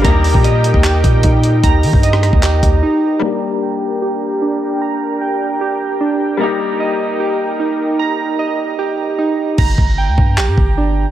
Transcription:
<<
  \new Staff \with { instrumentName = "Synth keys" } { \time 4/4 \key g \minor \tempo 4 = 151 bes''4 ees''4 g'4 ees'4 | bes''4 ees''4 g'4 ees'4 | bes''4 g''4 g'4 d'4 | bes''4 g''4 g'4 d'4 |
bes''4 ees''4 g'4 ees'4 | bes''4 ees''4 g'4 ees'4 | bes''4 g''4 g'4 d'4 | }
  \new Staff \with { instrumentName = "Analog synth pad" } { \time 4/4 \key g \minor << { <g' g''>1~ | <g' g''>1 | <g' g''>1~ | <g' g''>1~ |
<g' g''>1~ | <g' g''>1 | r1 | } \\ { <ees' bes'>1~ | <ees' bes'>1 | <d' bes'>1~ | <d' bes'>1 |
<ees' bes'>1~ | <ees' bes'>1 | r1 | } >> }
  \new Staff \with { instrumentName = "Grand piano" } { \time 4/4 \key g \minor <g bes ees' g'>1~ | <g bes ees' g'>1 | <g bes d' g'>1~ | <g bes d' g'>1 |
<g bes ees' g'>1~ | <g bes ees' g'>1 | r1 | }
  \new Staff \with { instrumentName = "808-style bass" } { \clef bass \time 4/4 \key g \minor ees,8. bes,4 ees,8. bes,8 bes,4 | ees,8 ees16 g,4 ees,8. ees,8 r4 | r1 | r1 |
r1 | r1 | g,,8 g,,8. d,16 g,8 bes,,16 g,16 g,,4. | }
  \new DrumStaff \with { instrumentName = "Drums" } \drummode { \time 4/4 <hh bd>8 hho16 bd16 hh8 hh16 bd16 <hc hh>8 <hh bd>8 <hh bd>8 hh8 | <hh bd>8 hho16 bd16 hh16 ss16 <hh ss>16 bd16 <hc hh>8 <hh bd>8 r4 | r4 r4 r4 r4 | r4 r4 r4 r4 |
r4 r4 r4 r4 | r4 r4 r4 r4 | <cymc bd>8 bd8 r8 bd8 hc8 bd8 r4 | }
>>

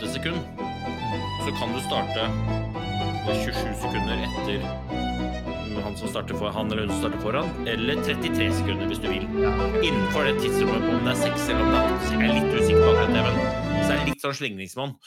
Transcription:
<<
  \new Staff \with { instrumentName = "Violin section" } { \time 2/4 \key e \minor \tempo 4 = 111 e''8 fis''8 g''8. a''16 | b''8. a''16 g''8. e''16 | c''8 e''8 fis''8. g''16 | e''8 g''8 a''8. b''16 |
c''8 e''8 fis''8. dis''16 | e''4 r4 | r8 g''8 r8 g''8 | r8 fis''8 r8 fis''8 |
r8 g''8 r8 g''8 | r8 g''8 r8 g''8 | \key a \dorian r8 g''8 r8 a''8 | r8 a''8 r8 g''8 |
a''4 a''4 | }
  \new Staff \with { instrumentName = "Violin section" } { \time 2/4 \key e \minor << { <e' b'>8 <e' b'>8 <e' b'>8 <e' b'>8 | <e' b'>8 <e' b'>8 <e' b'>8 <e' b'>8 | <e' a'>8 <e' a'>8 <g' b'>8 <g' b'>8 | <fis' c''>8 <fis' c''>8 <fis' b'>8 <fis' b'>8 |
<e' g'>8 <e' g'>8 <dis' b'>8 <dis' b'>8 | <e' b'>8 <e' b'>8 <e' b'>8 <e' b'>8 | r8 e''8 r8 e''8 | r8 dis''8 r8 dis''8 |
r8 e''8 r8 e''8 | r8 e''8 r8 e''8 | \key a \dorian r8 d''8 r8 a''8 | r8 a''8 r8 e''8 |
e''4 e''4 | } \\ { r2 | r2 | r2 | r2 |
r2 | r2 | r8 b'8 r8 b'8 | r8 b'8 r8 b'8 |
r8 b'8 r8 b'8 | r8 b'8 r8 b'8 | r8 d''8 r8 e''8 | r8 d''8 r8 b'8 |
c''8 d''8 e''4 | } >> }
  \new Staff \with { instrumentName = "Viola section" } { \time 2/4 \key e \minor <g b>8 <g b>8 <g b>8 <g b>8 | <e b>8 <e b>8 <e b>8 <e b>8 | <e e'>8 <e e'>8 <e e'>8 <e e'>8 | <fis e'>8 <fis e'>8 <fis dis'>8 <fis dis'>8 |
<e e'>8 <e e'>8 <fis b>8 <fis b>8 | <g b>8 <g b>8 <g b>8 <g b>8 | b8 d'8 e'8. g'16 | a'8. fis'16 e'8. dis'16 |
e'8 fis'8 g'8. a'16 | b'8. a'16 g'8. e'16 | \key a \dorian b8 d'8 e'8. fis'16 | fis'8 g'8 a'8. b'16 |
b8 c'8 d'8. c'16 | }
  \new Staff \with { instrumentName = "Cello section" } { \clef bass \time 2/4 \key e \minor e,4 e,4 | g,4 g,4 | a,4 g,4 | a,4 b,4 |
c4 b,4 | e,4 e,4 | g4 b4~ | b2 |
a2 | g4 b4 | \key a \dorian d'4 c'4 | a4 g4 |
fis4 e4 | }
  \new Staff \with { instrumentName = "Double bass section" } { \clef bass \time 2/4 \key e \minor e,,4 e,,4 | g,,4 g,,4 | a,,4 g,,4 | a,,4 b,,4 |
c,4 b,,4 | e,,4 e,,4 | e,,4 b,,4 | fis,,4 fis,,4 |
e,,4 b,,4 | g,,4 g,,4 | \key a \dorian b,,4 c,4 | d,4 e,4 |
a,,4 c,4 | }
>>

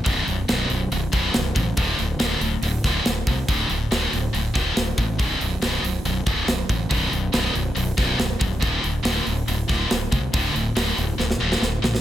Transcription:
<<
  \new Staff \with { instrumentName = "Distorted electric guitar" } { \clef bass \time 4/4 \key d \major \tempo 4 = 140 <b,, fis, b,>8 <b,, fis,>8 <b,, fis, b,>8 <b,, fis,>8 <b,, fis,>8 <b,, fis, b,>8 <b,, fis,>8 <b,, fis,>8 | <d, a, d>8 <d, a,>8 <d, a, d>8 <d, a,>8 <d, a,>8 <d, a, d>8 <d, a,>8 <d, a,>8 | <d, a, d>8 <d, a,>8 <d, a, d>8 <d, a,>8 <d, a,>8 <d, a, d>8 <d, a,>8 <d, a,>8 | <b,, fis, b,>8 <b,, fis,>8 <b,, fis, b,>8 <b,, fis,>8 <b,, fis,>8 <b,, fis, b,>8 <b,, fis,>8 <b,, fis,>8 |
<b,, fis, b,>8 <b,, fis,>8 <b,, fis, b,>8 <b,, fis,>8 <b,, fis,>8 <b,, fis, b,>8 <b,, fis,>8 <b,, fis,>8 | <d, a, d>8 <d, a,>8 <d, a, d>8 <d, a,>8 <d, a,>8 <d, a, d>8 <d, a,>8 <d, a,>8 | <d, a, d>8 <d, a,>8 <d, a, d>8 <d, a,>8 <d, a,>8 <d, a, d>8 <d, a,>8 <d, a,>8 | }
  \new Staff \with { instrumentName = "Fingered electric bass" } { \clef bass \time 4/4 \key d \major b,,,8 b,,,8 b,,,8 b,,,8 b,,,8 b,,,8 b,,,8 a,,8 | d,,8 d,,8 d,,8 d,,8 d,,8 d,,8 d,,8 c,8 | d,,8 d,,8 d,,8 d,,8 d,,8 d,,8 d,,8 a,,8 | b,,,8 b,,,8 b,,,8 b,,,8 b,,,8 b,,,8 b,,,8 a,,8 |
b,,,8 b,,,8 b,,,8 b,,,8 b,,,8 b,,,8 b,,,8 c,,8 | d,,8 d,,8 d,,8 d,,8 d,,8 d,,8 d,,8 c,8 | d,,8 d,,8 d,,8 d,,8 d,,8 d,,8 d,,8 ais,,8 | }
  \new DrumStaff \with { instrumentName = "Drums" } \drummode { \time 4/4 <hho bd>8 hho8 <hho sn>8 hho8 hho8 <hho bd>8 <hho sn>8 <hho bd>8 | <hho bd>8 hho8 <hho sn>8 hho8 hho8 <hho bd sn>8 <hho sn>8 <hho bd>8 | <hho bd>8 hho8 <hho sn>8 hho8 hho8 <hho bd sn>8 <hho sn>8 <hho bd>8 | <hho bd>8 hho8 <hho sn>8 hho8 hho8 <hho bd>8 <hho sn>8 <hho bd>8 |
<hho bd>8 hho8 <hho sn>8 hho8 hho8 <hho bd sn>8 <hho sn>8 <hho bd>8 | <hho bd>8 hho8 <hho sn>8 hho8 hho8 <hho bd sn>8 <hho sn>8 <hho bd>8 | <hho bd>8 hho8 <hho sn>8 hho8 sn16 sn8 sn16 sn8 sn16 sn16 | }
>>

